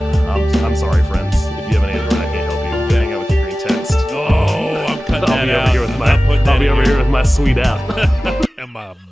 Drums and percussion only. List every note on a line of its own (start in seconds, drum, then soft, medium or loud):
0.13 kick medium
0.13 closed hi-hat medium
0.53 snare loud
0.53 closed hi-hat medium
0.93 kick loud
0.93 closed hi-hat medium
1.14 closed hi-hat soft
1.32 closed hi-hat loud
1.72 kick medium
1.72 closed hi-hat medium
1.93 snare soft
2.10 snare loud
2.10 closed hi-hat loud
2.50 closed hi-hat medium
2.90 kick loud
2.90 closed hi-hat medium
3.29 kick loud
3.29 closed hi-hat medium
3.51 closed hi-hat soft
3.69 snare loud
3.69 closed hi-hat medium
3.90 kick loud
4.09 closed hi-hat medium
4.29 kick loud
4.48 closed hi-hat medium
4.87 snare medium
4.87 closed hi-hat medium
5.09 snare soft
5.27 snare loud
5.27 closed hi-hat loud
5.66 kick loud
5.66 open hi-hat medium
5.88 snare soft
6.06 kick loud
6.06 closed hi-hat medium
6.45 kick medium
6.45 closed hi-hat medium
6.85 snare loud
6.85 closed hi-hat medium
7.24 kick loud
7.24 closed hi-hat medium
7.46 closed hi-hat soft
7.64 closed hi-hat medium
8.03 kick loud
8.03 closed hi-hat medium
8.25 snare soft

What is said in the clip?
Yeah. I'm I'm sorry, friends. If you have an Android, I can't help you. Go Yeah. hang out with your green text. Oh, I'm cutting I'll that be out. over here with I'm my I'll be over here. here with my sweet app. and my